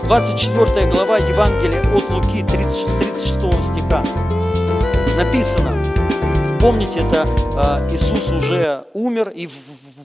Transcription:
Already playing: grand piano B3 C4 E4 G4 A4
0.03 fingered electric bass A1, grand piano B3 C4 E4 G4 A4, closed hi-hat
0.16 fingered electric bass A2, alto saxophone D5, closed hi-hat
0.29 closed hi-hat
0.42 fingered electric bass A2, alto saxophone C5, closed hi-hat
0.54 grand piano B3 C4 E4 G4 A4, closed hi-hat
0.68 kick, closed hi-hat
0.80 fingered electric bass A1, grand piano B3 C4 E4 G4 A4, kick, closed hi-hat
0.94 alto saxophone B4, snare
1.06 grand piano B3 C4 E4 G4 A4, closed hi-hat
1.19 fingered electric bass D2, closed hi-hat
1.33 snare, closed hi-hat
1.45 fingered electric bass G1, grand piano A#3 C4 D4 F4 A4, alto saxophone A#4, kick, closed hi-hat
1.58 closed hi-hat
1.71 alto saxophone G4, closed hi-hat
1.84 fingered electric bass A1, grand piano A#3 C4 D4 F4 A4, kick, closed hi-hat
1.98 snare
2.09 fingered electric bass G1, grand piano A#3 C4 D4 F4 A4, closed hi-hat
2.23 fingered electric bass G2, kick, closed hi-hat
2.36 closed hi-hat
2.47 fingered electric bass C2, grand piano G3 C4 D4 E4 A#4, kick, closed hi-hat
2.61 grand piano G3 C4 D4 E4 A#4, closed hi-hat
2.75 closed hi-hat
2.86 fingered electric bass A#1, grand piano G3 C4 D4 E4 A#4, snare, closed hi-hat
3.01 snare
3.14 grand piano G3 C4 D4 E4 A#4, closed hi-hat
3.25 fingered electric bass C2, closed hi-hat
3.40 closed hi-hat
3.51 fingered electric bass F1, grand piano G3 C4 E4 F4 A4, kick, closed hi-hat
3.65 closed hi-hat
3.78 closed hi-hat
3.90 fingered electric bass G1, grand piano G3 C4 E4 F4 A4, kick, closed hi-hat
4.04 snare
4.15 fingered electric bass F1, grand piano G3 C4 E4 F4 A4, closed hi-hat
4.28 fingered electric bass F2, alto saxophone A4, closed hi-hat
4.42 closed hi-hat
4.54 fingered electric bass F2, closed hi-hat
4.67 grand piano G3 C4 E4 F4 A4, closed hi-hat
4.80 alto saxophone B4, kick, closed hi-hat
4.93 fingered electric bass F1, grand piano G3 C4 E4 F4 A4, kick, closed hi-hat
5.06 fingered electric bass A1, snare
5.19 grand piano G3 C4 E4 F4 A4, closed hi-hat
5.32 fingered electric bass G1, alto saxophone C5, closed hi-hat
5.46 snare, closed hi-hat
5.57 fingered electric bass D2, grand piano F3 C4 D4 E4 A4, alto saxophone G4, kick, closed hi-hat
5.71 closed hi-hat
5.84 closed hi-hat
5.96 fingered electric bass E2, grand piano F3 C4 D4 E4 A4, kick, closed hi-hat
6.10 snare
6.21 fingered electric bass D2, grand piano F3 C4 D4 E4 A4, closed hi-hat
6.35 fingered electric bass D3, kick, closed hi-hat
6.47 closed hi-hat
6.60 fingered electric bass G1, grand piano G3 B3 D#4 F4 A#4, kick, closed hi-hat
6.73 grand piano G3 B3 D#4 F4 A#4, closed hi-hat
6.87 closed hi-hat
6.97 fingered electric bass G#1, grand piano G3 B3 D#4 F4 A#4, closed hi-hat
7.13 snare
7.24 fingered electric bass A#1, grand piano G3 B3 D#4 F4 A#4, snare, closed hi-hat
7.37 fingered electric bass G1, kick, closed hi-hat
7.50 fingered electric bass G1, closed hi-hat
7.62 fingered electric bass C2, grand piano G3 C4 D4 E4 B4, kick, closed hi-hat
7.76 closed hi-hat
7.89 closed hi-hat
8.00 fingered electric bass D2, grand piano G3 C4 D4 E4 B4, kick, snare, closed hi-hat
8.15 snare
8.26 fingered electric bass C2, grand piano G3 C4 D4 E4 B4, closed hi-hat
8.40 fingered electric bass C3, alto saxophone A4, closed hi-hat
8.52 closed hi-hat

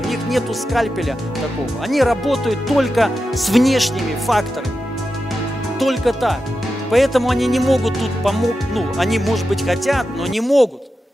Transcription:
Already playing: fm electric piano A3 B3 E4 A4, supersaw synth C#4, analog synth pad E4 A4 B4 A5
0.04 picked electric bass A1, snare, closed hi-hat, cabasa
0.20 fm electric piano A3 B3 E4 A4, cabasa
0.36 picked electric bass A2, fm electric piano A3 B3 E4 F#4, open hi-hat, cabasa
0.53 closed hi-hat, cabasa
0.69 picked electric bass A1, fm electric piano A3 B3 E4 A4, kick, closed hi-hat, cabasa
0.86 fm electric piano A3 B3 E4 A4
1.02 picked electric bass A1, kick, open hi-hat, cabasa
1.19 picked electric bass A1, fm electric piano A3 B3 E4 A4, closed hi-hat, mid tom, cabasa
1.35 picked electric bass A1, fm electric piano A3 B3 E4 A4, snare, closed hi-hat, cabasa
1.68 picked electric bass A1, fm electric piano A3 B3 E4 C#5, kick, open hi-hat, cabasa
1.85 closed hi-hat, cabasa
2.01 picked electric bass G#1, fm electric piano G#3 B3 E4 G#4, analog synth pad G#4 G#5, supersaw synth G#4, kick, closed hi-hat, cabasa
2.18 fm electric piano G#3 B3 E4 G#4
2.34 picked electric bass G#1, open hi-hat, cabasa
2.51 fm electric piano G#3 B3 E4 G#4, closed hi-hat, cabasa
2.67 picked electric bass G#1, snare, closed hi-hat, cabasa
2.84 fm electric piano G#3 B3 E4 G#4, cabasa
3.00 picked electric bass G#2, fm electric piano G#3 B3 E4 F#4, supersaw synth F#4, open hi-hat, cabasa
3.17 closed hi-hat, cabasa
3.33 picked electric bass G#1, fm electric piano G#3 B3 E4 G#4, kick, closed hi-hat, cabasa
3.50 fm electric piano G#3 B3 E4 G#4, mid tom
3.66 picked electric bass G#1, open hi-hat, cabasa
3.82 picked electric bass G#1, fm electric piano G#3 B3 E4 G#4, closed hi-hat, cabasa
3.99 picked electric bass G#1, fm electric piano G#3 B3 E4 G#4, snare, closed hi-hat, cabasa
4.32 picked electric bass G#1, fm electric piano G#3 B3 E4 C#5, supersaw synth E4, open hi-hat, cabasa
4.48 closed hi-hat, cabasa
4.65 picked electric bass G#1, fm electric piano G#3 C#4 E4 G#4, analog synth pad C#5 G#5, kick, closed hi-hat, cabasa
4.81 fm electric piano G#3 C#4 E4 G#4
4.98 picked electric bass G#1, open hi-hat, cabasa
5.14 fm electric piano G#3 C#4 E4 G#4, closed hi-hat, cabasa
5.31 picked electric bass G#1, snare, closed hi-hat, cabasa
5.47 fm electric piano G#3 C#4 E4 G#4, cabasa
5.64 picked electric bass G#2, fm electric piano G#3 C#4 E4 F#4, open hi-hat, cabasa
5.80 closed hi-hat, cabasa
5.97 picked electric bass G#1, fm electric piano G#3 C#4 E4 G#4, kick, closed hi-hat, cabasa
6.13 fm electric piano G#3 C#4 E4 G#4, closed hi-hat
6.30 picked electric bass G#1, kick, open hi-hat, cabasa
6.46 picked electric bass G#1, fm electric piano G#3 C#4 E4 G#4, closed hi-hat, mid tom, cabasa
6.63 picked electric bass G#2, fm electric piano G#3 C#4 E4 G#4, snare, closed hi-hat, cabasa
6.79 closed hi-hat
6.96 picked electric bass G#1, fm electric piano G#3 C#4 E4 C#5, kick, open hi-hat, cabasa
7.12 closed hi-hat, cabasa
7.28 picked electric bass F#1, fm electric piano A3 C#4 F#4 A4, analog synth pad F#4 A4 A5, synth arpeggio sound F#4, supersaw synth F#4, kick, closed hi-hat, cabasa
7.45 fm electric piano A3 C#4 A4, synth arpeggio sound C#4
7.61 picked electric bass F#1, synth arpeggio sound A3, open hi-hat, cabasa
7.78 fm electric piano A3 C#4 F#4 A4, closed hi-hat, cabasa
7.94 picked electric bass F#1, synth arpeggio sound F#3, snare, closed hi-hat, cabasa
8.11 fm electric piano A3 C#4 A4, synth arpeggio sound F#4, cabasa
8.27 picked electric bass F#2, fm electric piano A3 C#4 F#4 G#4, synth arpeggio sound C#4, supersaw synth C#4, open hi-hat, cabasa
8.44 closed hi-hat, cabasa
8.61 picked electric bass F#1, fm electric piano A3 C#4 F#4 A4, synth arpeggio sound F#4, kick, closed hi-hat, cabasa
8.77 fm electric piano A3 C#4 F#4 A4, synth arpeggio sound C#4, mid tom
8.93 picked electric bass F#1, synth arpeggio sound A3, open hi-hat, cabasa
9.10 picked electric bass F#1, fm electric piano A3 C#4 F#4 A4, closed hi-hat, cabasa
9.26 picked electric bass F#1, synth arpeggio sound F#3, fm electric piano A3 C#4 F#4 A4, snare, closed hi-hat, cabasa
9.43 synth arpeggio sound F#4
9.59 picked electric bass F#1, fm electric piano A3 C#4 F#4 C#5, supersaw synth C#4, synth arpeggio sound C#4, open hi-hat, cabasa
9.76 closed hi-hat, cabasa
9.92 picked electric bass A1, fm electric piano A3 B3 E4 A4, synth arpeggio sound E4, analog synth pad E4 A4 B4 A5, kick, closed hi-hat, cabasa
10.09 fm electric piano A3 B3 E4 A4, synth arpeggio sound B3
10.25 picked electric bass A1, synth arpeggio sound A3, open hi-hat, cabasa

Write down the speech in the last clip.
У них нет скальпеля такого. Они работают только с внешними факторами. Только так. Поэтому они не могут тут помочь, ну, они, может быть, хотят, но не могут.